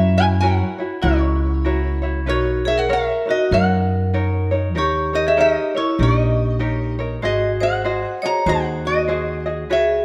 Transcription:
0.00 0.60 F#2 loud
0.00 0.17 E4 medium
0.00 0.18 F#4 medium
0.00 0.17 A#4 medium
0.00 0.16 C#5 medium
0.00 0.16 E5 loud
0.17 0.42 E4 medium
0.17 0.41 F#4 soft
0.17 0.41 C#5 medium
0.17 0.24 G#5 loud
0.41 0.78 E4 medium
0.41 0.79 F#4 medium
0.41 0.78 A#4 medium
0.41 0.77 C#5 medium
0.41 1.05 F#5 medium
0.78 1.03 E4 medium
0.78 1.02 F#4 soft
0.78 1.02 C#5 medium
1.02 2.27 C#2 medium
1.02 1.98 E4 medium
1.02 1.64 E4 medium
1.02 1.65 F#4 medium
1.02 1.64 A#4 medium
1.02 1.99 C#5 medium
1.02 1.66 C#5 medium
1.65 2.02 E4 medium
1.65 2.03 F#4 medium
1.65 2.01 A#4 medium
1.65 2.01 C#5 medium
2.02 2.27 E4 medium
2.02 2.27 F#4 soft
2.02 2.26 C#5 medium
2.26 3.08 B1 loud
2.26 2.65 D#4 medium
2.26 2.62 F#4 medium
2.26 2.65 A#4 medium
2.26 2.65 B4 medium
2.26 2.64 C#5 medium
2.26 2.67 C#5 medium
2.65 2.90 D#4 soft
2.65 2.76 G#4 medium
2.65 2.88 A#4 soft
2.65 2.89 C#5 medium
2.65 2.78 E5 medium
2.78 2.89 A#4 medium
2.78 2.90 F#5 medium
2.89 3.26 A#4 medium
2.89 3.27 A#4 medium
2.89 3.24 C#5 medium
2.89 3.30 E5 loud
3.26 3.50 D#4 soft
3.26 3.50 F#4 medium
3.26 3.51 A#4 medium
3.26 3.50 C#5 soft
3.30 3.53 D#5 medium
3.51 4.75 F#2 medium
3.51 4.13 D#4 medium
3.51 4.14 A#4 medium
3.51 4.47 A#4 medium
3.51 4.14 C#5 medium
3.51 4.48 F#5 medium
4.14 4.51 D#4 medium
4.14 4.51 A#4 medium
4.14 4.50 C#5 medium
4.51 4.74 D#4 soft
4.51 4.74 A#4 medium
4.51 4.75 C#5 medium
4.75 5.55 D#2 loud
4.75 5.13 D#4 medium
4.75 5.13 G4 medium
4.75 5.11 G4 medium
4.75 5.13 A#4 medium
4.75 5.12 C#5 medium
4.75 5.15 C#5 medium
5.13 5.36 D#4 soft
5.13 5.25 G4 medium
5.13 5.36 A#4 soft
5.13 5.37 C#5 medium
5.13 5.26 D#5 loud
5.27 5.38 G#4 medium
5.27 5.38 E5 medium
5.37 5.75 D#4 medium
5.37 5.74 G4 medium
5.37 5.76 G4 medium
5.37 5.75 A#4 medium
5.37 5.73 C#5 medium
5.37 5.77 D#5 loud
5.75 5.98 E4 medium
5.75 5.98 A#4 medium
5.75 5.98 C#5 medium
5.75 6.00 C#5 medium
5.99 7.23 A#1 medium
5.99 6.60 D#4 medium
5.99 6.58 G4 medium
5.99 6.95 G4 medium
5.99 6.59 A#4 medium
5.99 6.59 C#5 medium
5.99 6.96 D#5 medium
6.59 6.98 D#4 medium
6.59 6.98 G4 medium
6.59 6.98 A#4 medium
6.59 6.97 C#5 medium
6.99 7.22 D#4 medium
6.99 7.23 A#4 medium
6.99 7.22 C#5 medium
7.22 8.03 G#1 loud
7.22 7.57 F#4 medium
7.22 7.60 F#4 medium
7.22 7.61 G#4 medium
7.22 7.60 C5 medium
7.22 7.60 D#5 medium
7.22 7.62 D#5 medium
7.61 7.84 F#4 soft
7.61 7.84 G#4 soft
7.61 8.18 C5 medium
7.61 7.84 D#5 medium
7.61 8.25 F#5 loud
7.84 8.23 F#4 medium
7.84 8.23 G#4 medium
7.84 8.22 C5 medium
7.84 8.22 D#5 medium
8.22 8.46 F#4 soft
8.22 8.47 G#4 soft
8.22 8.44 C#5 medium
8.22 8.46 D#5 medium
8.22 8.48 A#5 loud
8.46 9.69 D#2 loud
8.46 9.08 F#4 medium
8.46 9.09 G#4 medium
8.46 9.06 C5 medium
8.46 8.82 C5 medium
8.46 9.08 D#5 medium
8.46 8.87 F#5 loud
8.85 9.42 F#4 medium
8.85 9.43 D#5 medium
9.08 9.46 F#4 medium
9.08 9.45 G#4 medium
9.08 9.46 C5 medium
9.08 9.44 D#5 medium
9.46 9.69 F#4 soft
9.46 9.69 G#4 medium
9.46 9.70 D#5 medium
9.69 10.04 C#2 medium
9.69 10.04 F#4 medium
9.69 10.04 G#4 medium
9.69 10.04 B4 medium
9.69 10.04 C#5 medium
9.69 10.04 E5 medium

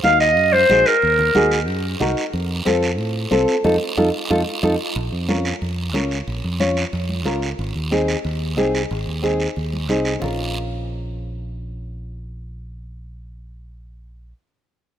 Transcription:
0.04 0.37 D#2 medium
0.04 0.27 D#4 medium
0.04 0.27 F#4 medium
0.04 0.27 A#4 medium
0.04 0.19 F5 medium
0.04 high conga medium
0.04 short guiro medium
0.20 0.54 D#5 loud
0.20 short guiro medium
0.37 0.63 F#2 medium
0.37 long guiro medium
0.53 0.88 C5 loud
0.53 high conga medium
0.69 0.83 A#1 medium
0.69 0.93 D#4 medium
0.69 0.93 F#4 medium
0.69 0.93 G#4 medium
0.69 high conga medium
0.69 short guiro medium
0.86 1.52 A#4 medium
0.86 short guiro medium
1.02 1.29 D#2 medium
1.02 long guiro medium
1.19 low conga medium
1.35 1.68 D#2 medium
1.35 1.58 D#4 medium
1.35 1.58 F#4 medium
1.35 1.58 G#4 loud
1.35 high conga medium
1.35 short guiro medium
1.51 short guiro medium
1.68 1.94 F#2 loud
1.68 long guiro medium
2.00 2.14 C2 medium
2.00 2.23 D#4 medium
2.00 2.24 F#4 medium
2.00 2.24 A#4 medium
2.00 high conga medium
2.00 low conga medium
2.00 short guiro medium
2.17 short guiro medium
2.33 2.60 F2 loud
2.33 long guiro medium
2.65 2.99 F2 medium
2.65 2.89 C4 medium
2.65 2.89 F4 medium
2.65 2.89 A4 medium
2.65 high conga medium
2.65 short guiro medium
2.83 short guiro medium
2.98 3.25 A2 loud
2.98 long guiro medium
3.31 3.45 C2 medium
3.31 3.54 C4 medium
3.31 3.54 F4 medium
3.31 3.55 A4 medium
3.31 high conga medium
3.31 short guiro medium
3.48 short guiro medium
3.64 3.77 F2 loud
3.64 3.75 D#4 medium
3.64 3.75 F4 medium
3.64 3.75 A4 medium
3.64 high conga loud
3.64 long guiro medium
3.97 4.10 F2 loud
3.97 4.08 D#4 medium
3.97 4.08 F4 medium
3.97 4.08 A4 medium
3.97 high conga loud
3.97 long guiro medium
4.30 4.43 F2 medium
4.30 4.41 D#4 medium
4.30 4.41 F4 loud
4.30 4.41 A4 medium
4.30 high conga medium
4.30 long guiro loud
4.63 4.75 F2 loud
4.63 4.74 D#4 medium
4.63 4.73 F4 loud
4.63 4.74 A4 medium
4.63 high conga medium
4.63 long guiro medium
4.96 5.09 A#1 loud
4.96 long guiro medium
5.12 5.52 F2 medium
5.28 5.52 C#4 medium
5.28 5.52 F4 medium
5.28 5.52 A#4 medium
5.28 high conga medium
5.28 short guiro medium
5.45 short guiro medium
5.62 5.95 F2 medium
5.62 long guiro medium
5.94 6.21 C#2 medium
5.94 6.17 C#4 medium
5.94 6.17 F4 medium
5.94 6.17 A#4 medium
5.94 high conga medium
5.94 short guiro medium
6.11 short guiro medium
6.28 6.41 A#1 medium
6.28 long guiro medium
6.44 6.83 F2 medium
6.60 6.83 C#4 medium
6.60 6.83 F4 medium
6.60 6.83 C#5 medium
6.60 high conga medium
6.60 short guiro medium
6.77 short guiro medium
6.93 7.26 F2 loud
6.93 long guiro medium
7.09 high conga medium
7.25 7.52 C#2 medium
7.25 7.48 C#4 medium
7.25 7.49 F4 medium
7.25 7.49 A#4 medium
7.25 high conga medium
7.25 short guiro medium
7.42 short guiro medium
7.59 7.72 G#1 loud
7.59 long guiro medium
7.75 8.15 D#2 medium
7.91 8.14 C4 medium
7.91 8.15 D#4 medium
7.91 8.15 G#4 medium
7.91 high conga medium
7.91 short guiro medium
8.08 short guiro medium
8.25 8.58 D#2 medium
8.25 long guiro medium
8.57 8.84 C2 medium
8.57 8.80 C4 medium
8.57 8.80 D#4 medium
8.57 8.80 G#4 medium
8.57 high conga medium
8.57 short guiro medium
8.75 short guiro medium
8.91 9.04 G#1 loud
8.91 long guiro medium
9.07 9.46 D#2 medium
9.22 9.46 C4 medium
9.22 9.46 D#4 medium
9.22 9.46 G#4 medium
9.22 high conga medium
9.22 short guiro medium
9.40 short guiro medium
9.56 9.89 D#2 medium
9.56 long guiro medium
9.73 high conga medium
9.89 10.16 C2 medium
9.89 10.12 C4 medium
9.89 10.12 D#4 medium
9.89 10.12 G#4 medium
9.89 high conga medium
9.89 short guiro medium
10.05 short guiro medium
10.19 14.32 A#1 medium
10.19 14.30 C#4 medium
10.19 14.31 F4 medium
10.19 low conga medium
10.19 long guiro medium
10.23 14.32 A#4 medium

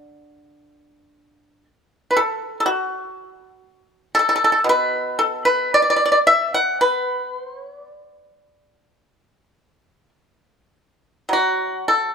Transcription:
0.00 1.66 D3 soft
0.00 1.65 D5 medium
2.11 2.16 B4 soft
2.17 2.57 A4 medium
2.60 2.65 A4 soft
2.66 4.11 F#4 medium
4.15 4.18 A4 medium
4.19 4.27 A4 soft
4.29 4.34 A4 medium
4.36 4.43 A4 medium
4.44 4.51 A4 medium
4.52 4.58 A4 soft
4.64 7.86 B2 medium
4.69 5.17 B4 medium
5.19 5.44 A4 medium
5.45 5.70 B4 medium
5.74 5.80 D5 medium
5.82 5.88 D5 soft
5.90 5.95 D5 medium
5.96 6.03 D5 soft
6.06 6.11 D5 medium
6.12 6.18 D5 medium
6.27 6.52 E5 medium
6.54 6.79 F#5 medium
6.81 7.32 B4 medium
7.32 7.58 C5 medium
7.58 7.83 C#5 medium
7.83 10.09 D5 medium
11.29 12.15 F#3 soft
11.33 11.84 F#4 medium
11.88 12.15 A4 medium

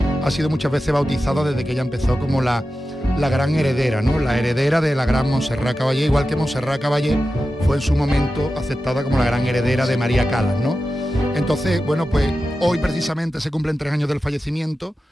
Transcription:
0.00 0.24 F#1 medium
0.00 0.24 F#2 medium
0.00 0.72 F#2 medium
0.00 4.01 C#3 medium
0.00 4.01 F#3 medium
0.00 0.23 A#3 medium
0.00 4.02 A#3 medium
0.00 0.23 F#4 medium
0.00 4.02 F#4 medium
0.00 4.02 C#5 medium
0.00 taiko medium
0.25 0.34 F#1 soft
0.25 0.33 F#2 soft
0.25 0.34 A#3 soft
1.02 1.10 F#1 medium
1.02 1.10 F#2 medium
1.02 1.25 A#3 medium
1.02 1.25 F#4 soft
1.02 taiko medium
1.27 1.36 F#1 soft
1.27 1.35 F#2 soft
1.27 1.36 A#3 soft
1.52 1.60 F#1 soft
1.52 1.62 F#2 soft
1.52 1.60 A#3 soft
1.52 1.61 C#4 soft
2.03 2.11 F#1 medium
2.03 2.11 F#2 medium
2.03 2.26 A#3 medium
2.03 2.27 F#4 medium
2.03 taiko medium
2.28 2.36 F#1 soft
2.28 2.36 F#2 soft
2.28 2.36 A#3 soft
2.28 2.38 A#3 soft
3.03 3.12 F#1 medium
3.03 3.12 F#2 medium
3.03 3.27 A#3 medium
3.03 3.28 F#4 medium
3.03 taiko medium
3.29 3.37 F#1 soft
3.29 3.38 F#2 soft
3.29 3.38 A#3 soft
3.53 3.62 F#1 soft
3.53 3.63 F#2 soft
3.53 3.64 A#3 soft
3.53 3.61 C#4 soft
4.05 4.13 D2 medium
4.05 4.14 D2 medium
4.05 7.94 D3 medium
4.05 7.94 F#3 medium
4.05 4.29 A3 medium
4.05 8.07 A3 medium
4.05 4.29 F#4 medium
4.05 8.08 A4 medium
4.05 8.07 D5 medium
4.05 taiko medium
4.30 4.38 D2 soft
4.30 4.39 D2 soft
4.30 4.38 A3 soft
4.30 4.39 A3 soft
5.06 5.14 D2 medium
5.06 5.15 D2 medium
5.06 5.32 A3 medium
5.06 5.31 F#4 medium
5.06 taiko medium
5.32 5.40 D2 medium
5.32 5.41 D2 medium
5.32 5.41 A3 medium
5.32 5.42 A3 soft
5.57 5.65 D2 soft
5.57 5.66 D2 medium
5.57 5.67 A3 medium
5.57 5.66 D4 medium
6.08 6.16 D2 medium
6.08 6.17 D2 medium
6.08 6.32 A3 medium
6.08 6.32 F#4 medium
6.08 taiko loud
6.34 6.42 D2 medium
6.34 6.43 D2 medium
6.34 6.42 A3 soft
6.34 6.43 A3 soft
7.09 7.17 D2 medium
7.09 7.18 D2 medium
7.09 7.34 A3 medium
7.09 7.34 F#4 medium
7.09 taiko medium
7.35 7.43 D2 medium
7.35 7.43 A3 medium
7.35 7.46 A3 medium
7.35 taiko mid medium
7.59 7.69 D2 medium
7.59 7.71 A3 medium
7.59 7.67 D4 medium
7.59 taiko low-mid medium
7.86 taiko low medium
8.10 8.19 G1 medium
8.10 8.19 G2 medium
8.10 12.13 D3 medium
8.10 12.13 G3 medium
8.10 12.00 B3 medium
8.10 8.36 B3 medium
8.10 8.34 G4 medium
8.10 12.00 G4 medium
8.10 12.13 D5 medium
8.10 taiko loud
8.37 8.45 G1 medium
8.37 8.45 G2 medium
8.37 8.46 B3 medium
8.37 8.47 B3 soft
9.12 9.21 G1 medium
9.12 9.20 G2 medium
9.12 9.37 B3 medium
9.12 9.37 G4 medium
9.12 taiko medium
9.37 9.46 G1 medium
9.37 9.46 G2 medium
9.37 9.45 B3 medium
9.37 9.48 B3 medium
9.62 9.72 G1 medium
9.62 9.70 G2 medium
9.62 9.72 B3 medium
9.62 9.71 D4 medium
10.12 10.23 G1 medium
10.12 10.20 G2 medium
10.12 10.38 B3 medium
10.12 10.37 G4 medium
10.12 taiko loud
10.39 10.47 G1 medium
10.39 10.47 G2 medium
10.39 10.47 B3 medium
10.39 10.48 B3 medium
11.14 11.23 G1 medium
11.14 11.22 G2 medium
11.14 11.40 B3 medium
11.14 11.39 G4 medium
11.14 taiko medium
11.40 11.49 G1 medium
11.40 11.48 G2 medium
11.40 11.49 B3 medium
11.65 11.73 G1 medium
11.65 11.73 G2 medium
11.65 11.74 B3 medium
11.65 11.74 D4 medium
12.15 12.23 D#2 medium
12.15 12.24 D#2 medium
12.15 13.09 D#3 medium
12.15 13.09 G3 medium
12.15 13.09 A#3 medium
12.15 12.41 A#3 medium
12.15 12.40 G4 medium
12.15 13.09 G4 medium
12.15 13.09 D#5 medium
12.15 taiko loud
12.41 12.49 D#2 soft
12.41 12.51 A#3 medium
12.67 taiko mid soft

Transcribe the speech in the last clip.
ha sido muchas veces bautizada desde que ella empezó como la, la gran heredera, ¿no? La heredera de la gran Montserrat Caballé, igual que Montserrat Caballé fue en su momento aceptada como la gran heredera de María Calas, ¿no? Entonces, bueno, pues hoy precisamente se cumplen tres años del fallecimiento,